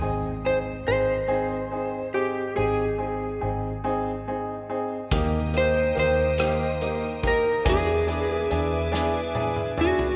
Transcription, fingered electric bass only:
\new Staff \with { instrumentName = "Fingered electric bass" } { \clef bass \time 6/8 \key ees \mixolydian \tempo 4. = 47 aes,,4 aes,,2 | aes,,4 aes,,2 | ees,4 ees,2 | e,4 e,2 | }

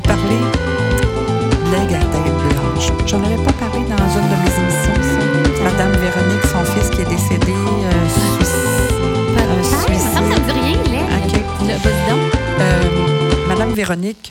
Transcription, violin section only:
\new Staff \with { instrumentName = "Violin section" } { \time 4/4 \key d \dorian \tempo 4 = 122 <c' c'''>2~ <c' c'''>8 <g' g''>4. | <b' b''>2~ <b' b''>8 <b' b''>4. | <a' a''>2~ <a' a''>8 <c'' c'''>4 <d'' d'''>8~ | <d'' d'''>2~ <d'' d'''>8 <b' b''>4. |
<c' c'''>2. <b' b''>4 | <a' a''>2~ <a' a''>8 <g' g''>4. | <a' a''>4. <c'' c'''>2 <b' b''>8 | }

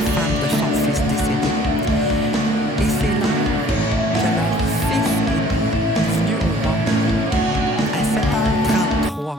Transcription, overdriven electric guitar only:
\new Staff \with { instrumentName = "Overdriven electric guitar" } { \time 4/4 \key d \major \tempo 4 = 132 <d a d' fis'>8 <a d' fis'>8 <d a d' fis'>4. <a d' fis'>8 <d a d' fis'>8 <a d' fis'>8 | <d a d' fis'>8 <a d' fis'>8 <d a d' fis'>4. <a d' fis'>8 <d a d' fis'>8 <a d' fis'>8 | <a, e a cis' e'>8 <a cis' e'>8 <e a cis' e'>4. <a cis' e'>8 <e a cis' e'>8 <a cis' e'>8 | <a, e a cis' e'>8 <a cis' e'>8 <e a cis' e'>4. <a cis' e'>8 <e a cis' e'>8 <a cis' e'>8 |
<d a d' fis'>8 <a d' fis'>8 <d a d' fis'>4. <a d' fis'>8 <d a d' fis'>8 <a d' fis'>8 | }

